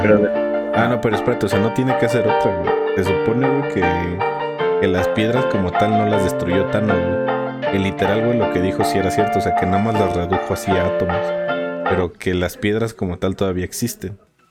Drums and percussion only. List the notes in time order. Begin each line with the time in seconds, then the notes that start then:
0.74 bombo low
1.13 bombo rim
1.52 bombo low
1.90 bombo rim
2.29 bombo low
2.67 bombo rim
3.05 bombo low
3.44 bombo rim
3.83 bombo low
4.21 bombo rim
4.60 bombo low
4.98 bombo rim
5.36 bombo low
5.75 bombo rim
6.13 bombo low
6.90 bombo low
7.28 bombo rim
7.66 bombo low
8.05 bombo rim
8.42 bombo low
8.80 bombo rim
9.19 bombo low
9.57 bombo rim
9.95 bombo low
10.33 bombo rim
10.71 bombo low
11.09 bombo rim
11.47 bombo low
11.86 bombo rim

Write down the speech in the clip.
Pero de- Ah, no, pero espérate, o sea, no tiene que hacer otra, güey. Se supone, güey, que, que las piedras como tal no las destruyó Thanos, güey. Que literal, güey, lo que dijo sí era cierto, o sea, que nada más las redujo así a átomos. Pero que las piedras como tal todavía existen.